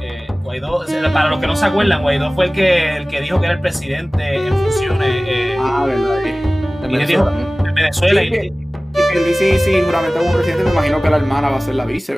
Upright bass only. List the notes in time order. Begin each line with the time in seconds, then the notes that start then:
Already playing: D2
0.29 D2
0.68 D3
1.07 D2
1.44 D2
1.83 D2
3.36 D2
4.13 D2
4.52 A1
4.90 A1
6.44 D2
6.84 D3
7.22 D2
7.60 D2
7.97 D2
9.52 D2
10.30 D2
10.68 A1
11.06 A1